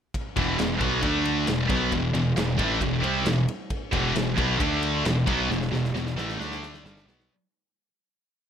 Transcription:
0.14 kick, ride
0.36 E1 E2 B2 E3, kick, ride
0.58 E1 E2 B2, snare, ride
0.81 B1 B2 F#3 B3, kick, ride
1.02 D2 D3 A3 D4, kick, ride
1.25 ride
1.47 E1 E2 B2, snare, ride
1.69 B1 B2 F#3 B3, kick, ride
1.92 E1 E2 B2, kick, ride
2.13 E1 E2 B2, ride
2.36 E1 E2 B2, snare, ride
2.58 A1 A2 E3 A3, kick, ride
2.80 E1 E2 B2, kick, ride
3.02 C2 C3 G3 C4, ride
3.25 E1 E2 B2, snare, ride
3.48 ride
3.70 kick, ride
3.92 E1 E2 B2 E3, kick, ride
4.15 E1 E2 B2, snare, ride
4.37 B1 B2 F#3 B3, kick, ride
4.60 D2 D3 A3 D4, kick, ride
4.83 ride
5.04 E1 E2 B2, snare, ride
5.27 B1 B2 F#3 B3, kick, ride
5.50 E1 E2 B2, snare
5.62 snare
5.71 E1 E2 B2, snare
5.85 snare
5.94 E1 E2 B2, snare
6.07 snare
6.16 A1 A2 E3 A3, snare
6.29 snare
6.38 D2 D3 A3 D4, snare
6.52 snare
6.63 snare
6.74 snare
6.83 G1 G2 D3 G3, snare
6.97 snare
7.06 B1 B2 F#3 B3, snare
7.20 snare

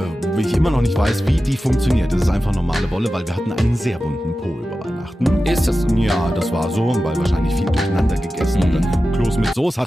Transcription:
0.01 G#3 G#4
0.23 G3 G4, closed hi-hat
0.43 F3 F4, closed hi-hat
0.54 G1, kick, closed hi-hat
0.65 A#3 A#4
0.85 G2, closed hi-hat
0.96 G2, kick
1.06 G3 G4, clap, closed hi-hat
1.27 G1, kick
1.38 G#3 G#4, closed hi-hat
1.45 closed hi-hat
1.52 closed hi-hat
1.59 closed hi-hat
1.66 A#1 G4, closed hi-hat
1.70 G3, closed hi-hat
1.90 F1 D#4 D#5, kick, closed hi-hat
2.11 D#1 F3 F4, closed hi-hat
2.22 F1, kick, closed hi-hat
2.33 G3 G4
2.53 closed hi-hat
2.74 G#3 G#4, clap, closed hi-hat
3.06 C4 C5, closed hi-hat
3.27 closed hi-hat
3.38 A#3 A#4
3.58 G#3 G#4, kick, snare
3.80 G3 G4
4.00 A#3 A#4
4.42 G#3 G#4
4.63 G3 G4
4.84 F3 F4
5.21 F3 A#3
5.26 G1 D4 F4 D5 F5 G5 A#5, kick, closed hi-hat
5.47 G#1 D#4 D#5 G5, closed hi-hat
5.58 G1, kick, closed hi-hat
5.67 F3 F4
5.89 closed hi-hat
6.10 G2 G3 G4 F5, clap, closed hi-hat
6.20 G1
6.32 D5
6.41 A#3 A#4, cross-stick, closed hi-hat
6.62 closed hi-hat
6.72 G#3 G#4
6.94 G3 G4, closed hi-hat
7.15 F3 F4, closed hi-hat
7.25 G1, kick, closed hi-hat
7.36 A#3 A#4
7.57 G2, closed hi-hat
7.67 G2, kick
7.78 G3 G4 G5, clap, closed hi-hat
7.99 G1, kick
8.09 G#3 G#4, closed hi-hat
8.16 closed hi-hat
8.23 closed hi-hat
8.30 closed hi-hat
8.37 A#1 F3 A#3 G4, cross-stick, closed hi-hat
8.41 G3 D4 G4, closed hi-hat
8.57 F3
8.62 F1 C4 D#4 F4 D#5, kick, closed hi-hat
8.66 F4
8.83 D#1 F3 F4 G#5, closed hi-hat
8.93 F1, kick, closed hi-hat
9.04 G3 G4
9.25 closed hi-hat
9.45 G#3 G#4 G5, clap, closed hi-hat

